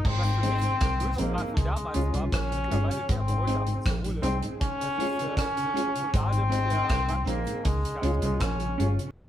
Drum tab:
CC |x---------------|----------------|----------------|
HH |-xxxxxxxxxxxxxxx|xxxxxxxxxxxxxxxx|xxxxxxxxxxxxxxxx|
SD |----r-------r---|----r-------r---|----r-------r---|
BD |o---o---o---o---|o---o---o---o---|o---o---o---o---|